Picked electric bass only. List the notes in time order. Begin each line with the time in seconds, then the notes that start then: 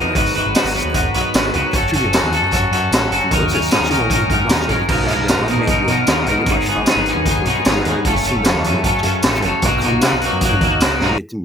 0.15 G#1
0.45 G#1
0.64 G#1
0.85 D#2
1.15 B1
1.34 G#1
1.54 C#2
1.73 F#1
2.03 F#1
2.23 D#2
2.42 F#2
2.71 F#2
2.91 A1
3.11 F#1
3.31 D#2
3.60 D#2
3.80 D#2
4.00 A#1
4.30 F#2
4.49 D#2
4.69 A#1
4.89 B1
5.18 B1
5.38 A#1
5.57 B2
5.87 B2
6.07 D#2
6.27 B1
6.46 G#1
6.76 G#1
6.96 G#1
7.16 D#2
7.46 B1
7.66 G#1
7.85 D#2
8.05 F#1
8.35 F#1
8.55 D#2
8.74 F#2
9.04 F#2
9.24 A1
9.44 F#1
9.63 B1
9.92 B1
10.13 B1
10.33 F#2
10.61 D#2
10.82 C#2
11.02 B1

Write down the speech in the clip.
anayasal sistem var. Çok kötü bir anayasa var. Şimdi dolayısıyla seçim oldu bundan sonra iktidar devam mı ediyor? Aynı başkan seçildi politikalara nasıl devam edecek? İşte bakanlar kim? Yönetim